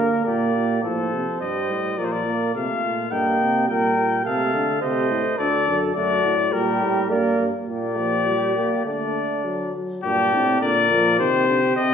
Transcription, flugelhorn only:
0.00 0.27 A#4 medium
0.26 0.83 G4 medium
0.84 1.94 C5 medium
1.98 2.54 A#4 medium
2.55 3.13 F4 medium
3.12 3.68 D#4 medium
3.69 4.24 A#4 medium
4.25 4.81 A4 medium
4.81 5.39 C5 medium
5.38 5.95 A4 medium
5.95 6.36 F#4 medium
6.53 7.09 G4 medium
7.10 7.47 D5 medium
7.69 8.82 G4 medium
8.86 9.72 D4 medium
10.04 10.64 D4 medium
10.62 11.19 A#4 medium
11.20 11.93 G4 medium

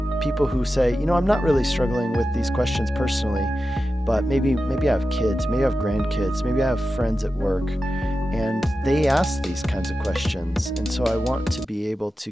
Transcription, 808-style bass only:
0.00 0.48 G#1 loud
0.52 1.49 F#1 loud
1.53 1.92 F#1 loud
2.14 2.73 C#2 loud
2.75 3.72 C#2 loud
3.76 4.74 B1 loud
4.78 5.36 B1 loud
5.39 5.81 G#1 loud
5.79 5.91 G#2 loud
5.90 5.99 G#1 loud
5.99 6.97 G#1 loud
7.01 7.98 F#1 loud
8.02 8.41 F#1 loud
8.63 9.60 C#2 loud
9.64 10.23 C#2 loud
10.25 10.55 B1 loud
10.56 11.43 B1 loud
11.47 11.65 B1 loud

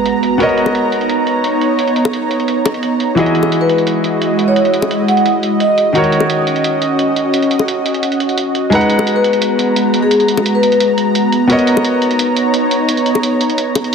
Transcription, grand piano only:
0.00 0.37 G#3 medium
0.00 0.38 D#4 medium
0.00 0.39 B4 medium
0.00 0.40 F#5 medium
0.00 0.38 A#5 medium
0.38 3.14 B3 medium
0.38 3.15 F#4 medium
0.38 3.16 A#4 medium
0.38 3.16 C#5 medium
0.43 3.17 D#5 medium
3.15 5.92 E3 medium
3.15 5.92 E4 medium
3.15 5.93 F#4 medium
3.15 5.94 G#4 medium
3.20 5.94 D#5 medium
5.93 8.69 D#3 medium
5.93 8.70 D#4 medium
5.93 8.70 F#4 medium
5.93 8.71 A#4 medium
5.98 8.72 C#5 medium
8.70 11.47 G#3 medium
8.70 11.47 D#4 medium
8.70 11.48 B4 medium
8.70 11.48 A#5 medium
8.75 11.49 F#5 medium
11.47 13.95 B3 medium
11.47 13.95 F#4 medium
11.47 13.95 A#4 medium
11.47 13.95 C#5 medium
11.52 13.95 D#5 medium

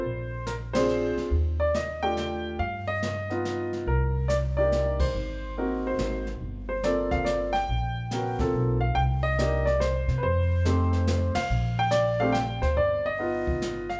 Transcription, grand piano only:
0.00 0.49 C5 medium
0.47 0.53 A#4 medium
0.73 1.29 C4 medium
0.73 1.29 D4 medium
0.73 1.29 F4 medium
0.73 1.30 G#4 medium
0.73 1.14 C5 medium
1.60 1.75 D5 medium
1.75 2.01 D#5 medium
2.02 2.56 A3 medium
2.02 2.57 D4 medium
2.02 2.57 F4 medium
2.02 2.57 G4 medium
2.02 2.55 G5 loud
2.59 2.88 F5 medium
2.88 3.68 D#5 medium
3.30 3.84 B3 medium
3.30 3.85 D#4 medium
3.30 3.85 F4 medium
3.88 4.31 A#4 medium
4.28 4.35 D5 medium
4.57 5.11 A#3 medium
4.57 5.12 D4 medium
4.57 5.12 D#4 medium
4.57 5.12 G4 medium
4.57 5.01 D5 medium
5.00 5.53 C5 medium
5.57 6.22 A#3 medium
5.57 6.22 C4 medium
5.57 6.22 D#4 medium
5.57 6.23 F#4 medium
5.57 5.86 A#4 medium
5.87 6.25 C5 medium
6.69 6.84 C5 medium
6.84 7.49 A#3 medium
6.84 7.49 C4 medium
6.84 7.49 F4 soft
6.84 7.49 A4 medium
6.84 7.13 D5 medium
7.11 7.25 F5 medium
7.25 7.54 D5 medium
7.53 8.34 G5 loud
8.12 8.37 B3 medium
8.12 8.37 C#4 soft
8.12 8.37 F#4 medium
8.12 8.37 A#4 medium
8.39 8.76 A#3 medium
8.39 8.76 C4 soft
8.39 8.77 F4 soft
8.39 8.77 A4 medium
8.81 8.96 F5 medium
8.95 9.01 G5 medium
9.23 9.67 D#5 loud
9.38 9.63 A#3 medium
9.38 9.64 D4 medium
9.38 9.64 D#4 soft
9.38 9.64 G4 medium
9.66 9.81 D5 medium
9.80 10.19 C5 medium
10.18 10.23 B4 medium
10.23 11.39 C5 medium
10.65 11.30 A3 medium
10.65 11.30 C4 medium
10.65 11.30 D#4 soft
10.65 11.31 G4 medium
11.35 11.79 F5 medium
11.79 11.93 G5 loud
11.91 12.18 D5 medium
12.20 12.33 A3 medium
12.20 12.34 C4 medium
12.20 12.34 D4 medium
12.20 12.34 G4 medium
12.20 12.35 F5 medium
12.32 12.62 G5 medium
12.62 12.76 C5 medium
12.77 13.06 D5 medium
13.06 13.93 D#5 medium
13.19 13.84 B3 medium
13.19 13.84 D#4 medium
13.19 13.85 F4 medium
13.89 13.99 F5 medium

